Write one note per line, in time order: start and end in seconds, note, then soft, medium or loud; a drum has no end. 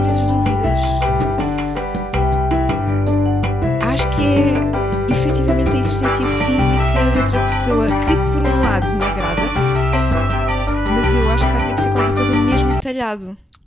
0.00 0.58 G1 medium
0.00 0.25 D5 medium
0.00 0.25 G5 loud
0.08 0.39 D3 medium
0.08 0.39 D4 medium
0.08 0.39 D5 medium
0.08 high conga soft
0.08 maracas medium
0.28 0.62 G5 medium
0.28 0.62 B5 loud
0.28 high conga soft
0.28 maracas medium
0.45 0.60 G3 medium
0.45 0.61 G4 medium
0.45 0.61 B4 medium
0.45 high conga medium
0.45 high timbale medium
0.45 low timbale medium
0.45 claves medium
0.45 maracas medium
0.63 1.16 C2 medium
0.63 0.94 E3 medium
0.63 0.95 E4 medium
0.63 0.95 E5 medium
0.63 1.36 E5 medium
0.63 1.36 G5 loud
0.63 high conga soft
0.63 maracas soft
0.83 high conga soft
0.83 high timbale medium
0.83 maracas medium
1.01 1.32 G3 medium
1.01 1.32 G4 medium
1.01 1.32 B4 medium
1.01 high conga soft
1.01 high timbale loud
1.01 claves medium
1.01 maracas medium
1.20 2.07 G1 medium
1.20 high conga medium
1.20 low timbale medium
1.20 maracas medium
1.38 1.69 D3 medium
1.38 1.69 D4 medium
1.38 1.69 D5 medium
1.38 2.11 D5 medium
1.38 2.17 F#5 medium
1.38 high conga medium
1.38 high timbale medium
1.38 maracas soft
1.58 high conga soft
1.58 high timbale medium
1.58 claves medium
1.58 maracas medium
1.75 2.06 G3 medium
1.75 2.06 G4 medium
1.75 2.07 B4 medium
1.75 high conga soft
1.75 high timbale medium
1.94 high conga medium
1.94 low timbale medium
1.94 maracas medium
2.13 2.65 C2 medium
2.13 2.44 G3 medium
2.13 2.44 G4 medium
2.13 2.44 B4 medium
2.13 2.85 E5 medium
2.13 2.85 G5 medium
2.13 high conga soft
2.13 low conga medium
2.13 high timbale loud
2.13 claves medium
2.13 maracas soft
2.32 high conga soft
2.32 low conga medium
2.32 maracas medium
2.51 2.66 E3 medium
2.51 2.66 E4 medium
2.51 2.66 E5 medium
2.51 high conga soft
2.51 high timbale medium
2.69 3.56 G1 medium
2.69 3.00 G3 medium
2.69 3.00 G4 medium
2.69 3.00 B4 medium
2.69 high conga medium
2.69 high timbale loud
2.69 low timbale medium
2.69 claves medium
2.69 maracas medium
2.87 3.23 B4 medium
2.87 3.25 D5 medium
2.87 high conga medium
2.87 maracas soft
3.06 3.37 D3 medium
3.06 3.37 D4 medium
3.06 3.38 D5 medium
3.06 high conga soft
3.06 maracas medium
3.25 3.60 D5 medium
3.25 3.60 F#5 loud
3.25 high conga soft
3.43 3.59 G3 medium
3.43 3.59 G4 medium
3.43 3.59 B4 medium
3.43 high conga medium
3.43 high timbale medium
3.43 low timbale medium
3.43 claves medium
3.43 maracas medium
3.62 4.14 C2 medium
3.62 3.92 E3 medium
3.62 3.93 E4 medium
3.62 3.98 C5 medium
3.62 3.93 E5 medium
3.62 3.97 E5 medium
3.62 high conga soft
3.62 maracas soft
3.80 high conga soft
3.80 high timbale medium
3.80 maracas medium
3.99 4.30 G3 medium
3.99 4.30 G4 medium
3.99 4.30 B4 medium
3.99 4.18 B4 medium
3.99 4.18 D5 medium
3.99 high conga soft
3.99 high timbale loud
3.99 claves medium
4.18 5.05 G1 loud
4.18 4.36 G4 medium
4.18 4.36 C5 medium
4.18 high conga medium
4.18 low timbale medium
4.18 maracas medium
4.36 4.67 D3 medium
4.36 4.67 D4 medium
4.36 4.46 B4 medium
4.36 4.67 D5 medium
4.36 4.45 D5 medium
4.36 high conga medium
4.36 high timbale medium
4.36 maracas soft
4.55 4.74 B4 medium
4.55 4.75 E5 medium
4.55 high conga soft
4.55 high timbale loud
4.55 claves medium
4.55 maracas medium
4.73 5.04 G3 medium
4.73 5.04 G4 medium
4.73 5.05 B4 medium
4.73 4.92 B4 medium
4.73 4.93 D5 medium
4.73 high conga soft
4.73 high timbale medium
4.92 5.02 G4 medium
4.92 5.01 B4 medium
4.92 high conga medium
4.92 maracas medium
5.11 5.63 C2 medium
5.11 5.41 G3 medium
5.11 5.41 G4 medium
5.11 5.63 C5 medium
5.11 5.42 D5 medium
5.11 high conga soft
5.11 low conga medium
5.11 high timbale medium
5.11 claves medium
5.11 maracas soft
5.29 low timbale medium
5.29 maracas medium
5.48 5.63 E3 medium
5.48 5.63 E4 medium
5.48 5.63 E5 medium
5.48 high conga soft
5.48 low timbale medium
5.48 maracas medium
5.66 6.53 G1 medium
5.66 5.97 G3 medium
5.66 5.97 G4 medium
5.66 5.97 B4 medium
5.66 high conga medium
5.66 low timbale medium
5.66 claves medium
5.66 maracas medium
5.84 high conga medium
5.84 low timbale medium
5.84 maracas soft
6.03 6.13 E3 loud
6.03 6.34 G3 medium
6.03 6.34 G4 medium
6.03 6.14 G4 medium
6.03 6.34 G5 medium
6.03 high conga soft
6.03 low agogo medium
6.03 maracas medium
6.07 6.15 D5 medium
6.22 6.79 D3 medium
6.22 6.75 F#4 medium
6.22 6.75 D5 loud
6.22 high conga soft
6.22 maracas medium
6.39 6.56 D4 medium
6.39 6.56 D5 medium
6.39 6.56 D6 medium
6.39 high conga loud
6.39 low agogo loud
6.39 claves medium
6.39 maracas medium
6.58 7.10 C2 loud
6.58 6.89 G3 medium
6.58 6.89 G4 medium
6.58 6.90 G5 medium
6.58 maracas soft
6.77 7.13 G4 medium
6.77 7.13 E5 loud
6.77 high conga soft
6.77 low agogo medium
6.77 maracas medium
6.95 7.26 C4 medium
6.95 7.27 C5 medium
6.95 7.27 C6 medium
6.95 high conga soft
6.95 low agogo loud
6.95 claves medium
6.95 maracas medium
7.14 8.01 G1 loud
7.14 7.25 E3 loud
7.14 7.24 E4 medium
7.14 7.24 C5 medium
7.14 high conga medium
7.14 maracas medium
7.33 7.65 C3 medium
7.33 7.69 D4 medium
7.33 7.63 G4 medium
7.33 7.69 B4 medium
7.33 7.64 G5 medium
7.33 7.64 G6 medium
7.33 high conga medium
7.33 low agogo medium
7.33 maracas soft
7.51 high conga soft
7.51 low agogo loud
7.51 claves medium
7.51 maracas medium
7.70 8.01 D4 medium
7.70 8.01 D5 medium
7.70 8.01 D6 medium
7.70 high conga soft
7.88 8.20 G3 medium
7.88 high conga medium
7.88 low agogo medium
7.88 maracas medium
8.07 8.59 C2 medium
8.07 8.38 G3 medium
8.07 8.38 G4 medium
8.07 8.38 G5 medium
8.07 high conga soft
8.07 low conga medium
8.07 low agogo loud
8.07 claves medium
8.07 maracas soft
8.26 high conga soft
8.26 low conga medium
8.26 maracas medium
8.44 8.77 G3 medium
8.44 8.75 C4 medium
8.44 8.75 C5 medium
8.44 8.75 C6 medium
8.44 high conga soft
8.44 low agogo medium
8.63 9.50 G1 medium
8.63 high conga medium
8.63 low timbale medium
8.63 low agogo loud
8.63 claves medium
8.63 maracas medium
8.82 8.97 G4 medium
8.82 8.97 G5 medium
8.82 8.97 G6 medium
8.82 high conga medium
8.82 maracas soft
9.00 9.10 E3 loud
9.00 9.30 G3 medium
9.00 9.30 G4 medium
9.00 9.10 G4 medium
9.00 9.09 D5 loud
9.00 9.31 G5 medium
9.00 high conga soft
9.00 low agogo medium
9.00 maracas medium
9.18 9.76 D3 medium
9.18 9.72 F#4 medium
9.18 9.71 D5 loud
9.18 high conga soft
9.18 maracas medium
9.37 9.52 D4 medium
9.37 9.53 D5 medium
9.37 9.53 D6 medium
9.37 high conga medium
9.37 low agogo loud
9.37 claves medium
9.37 maracas medium
9.55 10.07 C2 medium
9.55 9.86 G3 loud
9.55 9.86 G4 medium
9.55 9.86 G5 loud
9.55 maracas soft
9.74 10.12 G4 medium
9.74 10.11 E5 loud
9.74 high conga soft
9.74 low agogo medium
9.74 maracas medium
9.93 10.23 C4 medium
9.93 10.23 C5 medium
9.93 10.24 C6 medium
9.93 high conga soft
9.93 low agogo loud
9.93 claves medium
9.93 maracas medium
10.11 10.98 G1 loud
10.11 10.21 E3 loud
10.11 10.46 G4 medium
10.11 10.46 E5 loud
10.11 high conga medium
10.11 maracas medium
10.29 10.61 C3 medium
10.29 10.60 G4 medium
10.29 10.60 G5 medium
10.29 10.60 G6 medium
10.29 high conga medium
10.29 low agogo medium
10.29 maracas soft
10.48 10.67 G4 medium
10.48 10.67 D5 loud
10.48 high conga soft
10.48 low agogo loud
10.48 claves medium
10.48 maracas medium
10.67 10.97 D4 medium
10.67 11.74 D4 medium
10.67 11.74 B4 loud
10.67 10.97 D5 medium
10.67 10.97 D6 medium
10.67 high conga soft
10.67 maracas medium
10.85 11.16 G3 medium
10.85 high conga medium
10.85 low agogo medium
10.85 maracas medium
11.03 11.55 C2 medium
11.03 11.34 G3 medium
11.03 11.34 G4 medium
11.03 11.34 G5 medium
11.03 high conga medium
11.03 low agogo loud
11.03 claves medium
11.03 maracas soft
11.23 low conga medium
11.23 maracas medium
11.40 11.72 G3 medium
11.40 11.71 C4 medium
11.40 11.71 E5 medium
11.40 11.71 G5 medium
11.40 low conga medium
11.40 high timbale medium
11.40 low agogo medium
11.59 12.46 G1 medium
11.59 low conga medium
11.59 low agogo loud
11.59 claves medium
11.59 maracas medium
11.78 11.93 G4 medium
11.78 11.93 G5 medium
11.78 11.93 G6 medium
11.78 low conga medium
11.78 low timbale loud
11.78 maracas soft
11.96 12.07 E3 loud
11.96 12.26 G3 medium
11.96 12.26 G4 medium
11.96 12.05 G4 medium
11.96 12.05 D5 medium
11.96 12.27 G5 medium
11.96 high conga soft
11.96 low agogo medium
11.96 maracas medium
12.15 12.72 D3 medium
12.15 12.61 F#4 medium
12.15 12.61 D5 loud
12.15 high conga soft
12.15 maracas medium
12.33 12.48 D4 medium
12.33 12.48 D5 medium
12.33 12.48 D6 medium
12.33 high conga medium
12.33 low agogo loud
12.33 claves medium
12.33 maracas medium
12.51 12.80 C2 medium
12.51 12.80 G3 medium
12.51 12.80 G4 medium
12.51 12.80 G5 medium
12.51 maracas soft
12.64 12.71 F#5 medium
12.70 12.80 G4 medium
12.70 12.80 E5 loud
12.70 high conga soft
12.70 low agogo medium
12.70 maracas medium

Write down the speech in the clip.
vezes dúvidas. Ok. Acho que é efetivamente a existência física de outra pessoa que, por um lado, me agrada, mas eu acho que vai ter que ser qualquer coisa mesmo detalhado.